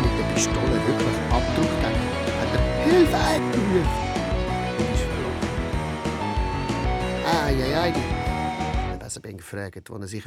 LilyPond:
<<
  \new Staff \with { instrumentName = "Lead electric guitar" } { \time 4/4 \key b \lydian \tempo 4 = 190 <e' e''>2.~ <e' e''>8 r8 | <e' e''>8 <dis' dis''>4 <cis' cis''>8 <b b'>8 <cis' cis''>4 <dis' dis''>8~ | <dis' dis''>2~ <dis' dis''>8 r4. | \key fis \mixolydian a''8 fis''8 e''8 cis''8 fis''8 b'4.~ |
b'8 r2. a''8~ | a''4. fis''8 cis''8 cis''8 e''8 r8 | e''8 fis''8 gis''8 fis''2~ fis''8 | r1 | }
  \new Staff \with { instrumentName = "Overdriven electric guitar" } { \clef bass \time 4/4 \key b \lydian <a, e a cis' e'>4 <a, e a cis' e'>8 <a, e a cis' e'>8 <a, e a cis' e'>4 <a, e a cis' e'>8 <a, e a cis' e'>8 | <e gis b e'>4 <e gis b e'>8 <e gis b e'>8 <e gis b e'>4 <e gis b e'>8 <e gis b e'>8 | <b, dis fis b dis'>4 <b, dis fis b dis'>8 <b, dis fis b dis'>8 <b, dis fis b dis'>4 <b, dis fis b dis'>8 <b, dis fis b dis'>8 | \key fis \mixolydian <fis, cis fis ais cis' fis'>8 <fis, cis fis ais cis' fis'>8 <fis, cis fis ais cis' fis'>8 <b, fis b dis'>8 <b, fis b dis'>8 <b, fis b dis'>8 <b, fis b dis'>8 <e gis b e'>8 |
<e gis b e'>8 <e gis b e'>8 <e gis b e'>8 <e gis b e'>8 <dis fis ais dis'>8 <dis fis ais dis'>8 <dis fis ais dis'>8 <dis fis ais dis'>8 | <fis, cis fis ais cis'>8 <fis, cis fis ais cis'>8 <fis, cis fis ais cis'>8 <b, fis b dis'>8 <b, fis b dis'>8 <b, fis b dis'>8 <b, fis b dis'>8 <e gis b e'>8 | <e gis b e'>8 <e gis b e'>8 <e gis b e'>8 <e gis b e'>8 <dis fis ais dis'>8 <dis fis ais dis'>8 <dis fis ais dis'>8 <fis, cis fis ais cis' fis'>8 | r1 | }
  \new Staff \with { instrumentName = "Overdriven electric guitar" } { \clef bass \time 4/4 \key b \lydian <a, e a>4 <a, e a>8 <a, e a>8 <a, e a>4 <a, e a>8 <a, e a>8 | <e, b, e>4 <e, b, e>8 <e, b, e>8 <e, b, e>4 <e, b, e>8 <e, b, e>8 | <b, fis b>4 <b, fis b>8 <b, fis b>8 <b, fis b>4 <b, fis b>8 <b, fis b>8 | \key fis \mixolydian <fis, cis fis>8 <fis, cis fis>8 <fis, cis fis>8 <b, fis b>8 <b, fis b>8 <b, fis b>8 <b, fis b>8 <e, b, e>8 |
<e, b, e>8 <e, b, e>8 <e, b, e>8 <e, b, e>8 <dis ais dis'>8 <dis ais dis'>8 <dis ais dis'>8 <dis ais dis'>8 | <fis, cis fis>8 <fis, cis fis>8 <fis, cis fis>8 <b, fis b>8 <b, fis b>8 <b, fis b>8 <b, fis b>8 <e, b, e>8 | <e, b, e>8 <e, b, e>8 <e, b, e>8 <e, b, e>8 <dis ais dis'>8 <dis ais dis'>8 <dis ais dis'>8 <fis, cis fis>8 | r1 | }
  \new Staff \with { instrumentName = "Picked electric bass" } { \clef bass \time 4/4 \key b \lydian a,,8 a,,8 a,,8 a,,8 a,,8 a,8 a,,8 dis,8 | e,,8 e,,8 e,,8 e,,8 e,,8 e,8 e,,8 e,,8 | b,,8 b,,8 b,,8 b,,8 b,,8 b,8 b,,8 eis,,8 | \key fis \mixolydian fis,,8 fis,,8 ais,,8 b,,8 b,,4 dis,8 e,,8 |
e,,8 e,,8 e,,8 e,8 dis,4 dis,8 gis,8 | fis,,8 fis,,8 ais,,8 b,,8 b,,4 dis,8 e,,8 | e,,8 e,,8 e,,8 e,,8 dis,4 dis,8 fis,,8 | r1 | }
  \new DrumStaff \with { instrumentName = "Drums" } \drummode { \time 4/4 <hho bd>4 <hho sn>8 bd8 <hho bd>4 <hho sn>4 | <cymc bd>4 <hho sn>8 bd8 <hho bd>4 <hho sn>4 | <hho bd>4 <hho sn>8 bd8 <hho bd>4 <hho sn>4 | <cymc bd>4 <hho sn>8 bd8 hho4 <hho sn>8 bd8 |
hho4 <hho sn>8 bd8 <hho bd>4 <hho sn>4 | <hho bd>4 <hho sn>8 bd8 hho4 <hho sn>8 bd8 | hho4 <hho sn>8 bd8 <hho bd>4 sn8 <cymc bd>8 | r4 r4 r4 r4 | }
>>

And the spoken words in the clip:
mit der Pistole wirklich abgedruckt hat, hat er Hilfe gerufen und ist verwacht. Ja, ja, die, hat der Besenben gefragt, als er sich